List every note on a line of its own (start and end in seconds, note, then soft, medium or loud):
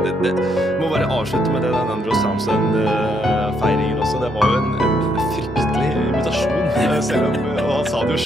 0.00 0.18 F#1 soft
0.00 0.18 F#2 soft
0.00 0.98 G#4 medium
0.00 0.38 A#4 medium
0.19 0.91 F#3 soft
0.19 0.92 C#4 soft
0.19 0.92 F#4 soft
0.37 0.57 B4 medium
0.57 0.95 C#5 medium
0.95 1.32 C#1 soft
0.95 1.32 C#2 soft
0.95 1.33 E5 medium
1.33 2.08 E3 soft
1.33 2.08 A3 soft
1.33 2.08 A4 soft
1.33 1.72 A5 medium
1.73 2.11 A5 medium
2.11 2.48 C#1 soft
2.11 2.48 C#2 medium
2.11 2.49 B5 medium
2.49 3.22 E3 soft
2.49 3.22 A3 soft
2.49 3.22 A4 soft
2.49 2.88 A5 medium
2.87 3.25 G#5 medium
3.24 3.63 D1 soft
3.24 3.62 D2 soft
3.24 3.63 F#5 medium
3.63 4.38 D3 soft
3.63 4.38 A3 soft
3.63 4.38 A4 soft
3.63 4.00 A5 medium
4.02 4.41 A5 medium
4.42 4.79 C#1 soft
4.42 4.79 C#2 soft
4.42 4.79 C#6 medium
4.80 5.53 E3 soft
4.80 5.53 A3 soft
4.80 5.53 A4 soft
4.80 5.18 B5 medium
5.17 5.56 A5 medium
5.56 5.94 D1 soft
5.56 5.94 D2 medium
5.56 5.75 G#5 medium
5.75 6.14 F#5 medium
5.96 6.71 F#3 soft
5.96 6.71 B3 soft
5.96 6.72 A4 soft
6.14 6.34 E5 medium
6.34 6.42 D5 medium
6.42 6.49 C#5 medium
6.50 6.75 D5 medium
6.75 7.14 D1 soft
6.75 7.14 D2 soft
6.75 7.15 F#5 medium
7.14 7.98 F#3 soft
7.14 7.98 B3 soft
7.14 7.98 A4 soft
7.14 7.57 E5 medium
7.57 8.02 D5 medium
8.01 8.24 E1 soft
8.01 8.24 E2 soft
8.01 8.24 B4 medium